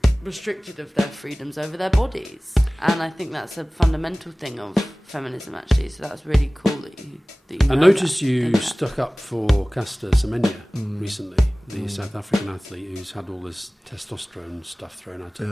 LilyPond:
\new DrumStaff \with { instrumentName = "Drums" } \drummode { \time 6/8 \tempo 4. = 63 <hh bd>8 hh8 hh8 <hh sn>8 hh8 hh8 | <hh bd>8 hh8 <hh bd>8 <hh sn>8 hh8 hh8 | <hh bd>8 hh8 hh8 <hh sn>8 hh8 hh8 | <hh bd>8 hh8 <hh bd>8 <hh sn>8 hh8 hh8 |
<hh bd>8 hh8 hh8 <hh sn>8 hh8 hh8 | <hh bd>8 hh8 <hh bd>8 <hh sn>8 hh8 hh8 | <hh bd>8 hh8 hh8 <hh sn>8 hh8 hh8 | }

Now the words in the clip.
restricted of their freedoms over their bodies, and I think that's a fundamental thing of feminism actually. So that's really cool that you that you. I noticed that, you stuck up for Caster Semenya Mm. recently, the South African athlete who's had all this testosterone stuff thrown at him.